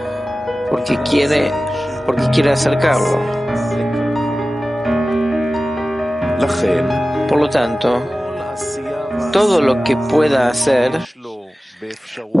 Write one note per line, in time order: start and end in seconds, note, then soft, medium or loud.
0.00 0.84 G#1 medium
0.00 0.91 D#2 soft
0.00 0.91 D#4 medium
0.00 0.47 B4 medium
0.00 0.05 D#5 medium
0.00 0.27 G#5 medium
0.05 0.38 D#5 soft
0.27 0.60 G#5 medium
0.47 0.81 B4 medium
0.67 0.87 D#5 medium
0.88 2.14 G1 medium
0.88 1.23 D#5 medium
1.10 1.44 A#4 soft
1.32 2.00 D#4 medium
1.32 1.66 D#5 medium
1.52 1.87 A#5 medium
1.74 2.09 A#4 medium
1.96 2.16 D#5 medium
2.17 3.46 F1 medium
2.17 2.53 D#5 medium
2.39 2.75 G#4 medium
2.60 3.32 D#4 medium
2.60 2.96 D#5 medium
2.83 3.19 C6 medium
3.05 3.41 G#4 medium
3.27 3.50 D#5 medium
3.48 4.81 A#1 medium
3.48 3.85 D5 medium
3.71 4.08 G#4 medium
3.93 4.66 D4 medium
3.93 4.30 D5 medium
4.16 4.53 A#5 medium
4.39 4.76 G#4 medium
4.62 4.85 D5 medium
4.85 6.18 D#2 medium
4.85 5.22 D#5 medium
5.08 5.45 G4 medium
5.32 6.04 D#4 medium
5.32 5.68 D#5 medium
5.54 5.90 A#5 medium
5.77 6.13 G4 medium
5.99 6.20 D#5 medium
6.22 9.09 F2 medium
6.22 6.59 D#5 medium
6.44 6.82 G#4 medium
6.67 7.44 C3 soft
6.67 7.05 D#5 medium
6.90 7.29 G#5 medium
7.14 7.92 D#4 medium
7.14 7.53 G#4 medium
7.39 7.78 D#5 medium
7.63 8.03 G#5 medium
7.87 8.27 G#4 soft
8.12 8.52 D#5 soft
8.37 8.77 G#5 medium
8.61 9.02 G#4 medium
8.86 9.09 D#5 medium
9.10 11.05 D#2 medium
9.10 9.52 D#5 medium
9.36 9.77 G4 soft
9.60 10.42 A#2 soft
9.60 10.02 D#5 soft
9.85 10.26 A#5 medium
10.10 10.92 D#4 soft
10.10 10.51 G4 medium
10.36 10.77 D#5 soft
10.61 11.02 A#5 medium
10.87 11.05 G4 soft